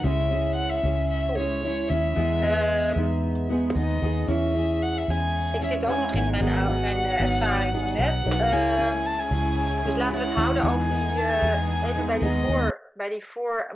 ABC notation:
X:1
M:4/4
L:1/16
Q:1/4=113
K:C#m
V:1 name="Violin"
e4 f e3 e2 c4 e2- | e6 z6 d4 | e4 f e g4 e2 g2 g2 | f12 f4 |
g4 a g3 g2 z2 f4 | g4 a g3 g2 z2 d4 |]
V:2 name="String section"
z16 | z16 | z16 | z16 |
[C,CEG]16 | [E,B,DG]16 |]
V:3 name="Steel-string acoustic guitar"
[C,G,CEG]2 [G,CEG]4 [G,CEG]4 [G,CEG]2 [G,CEG]2 [G,CEG]2 | [E,G,B,DG]2 [G,B,G]4 [G,B,DG]4 [G,B,DG]2 [G,B,DG]2 [G,B,DG]2 | [E,G,CEG]2 [G,CEG]4 [G,CEG]4 [G,CEG]2 [G,CEG]2 [F,B,DG]2 | [G,,D,F,B,DG]2 [F,B,DG]4 [F,B,DG]4 [F,B,DG]2 [F,B,DG]2 [F,B,DG]2 |
[C,G,CEG]2 [G,CEG]4 [G,CEG]4 [G,CEG]2 [G,CEG]2 [G,CEG]2 | [E,G,B,DG]2 [G,B,DG]4 [G,B,DG]4 [G,B,DG]2 [G,B,DG]2 [G,B,DG]2 |]
V:4 name="Fingered electric bass" clef=bass
C,,6 C,,8 D,,2 | E,,6 E,,6 D,,2 D,,2 | E,,6 E,,8 G,,,2 | G,,,6 G,,,6 B,,,2 B,,,2 |
C,,6 C,,8 D,,2 | E,,6 E,,6 D,,2 D,,2 |]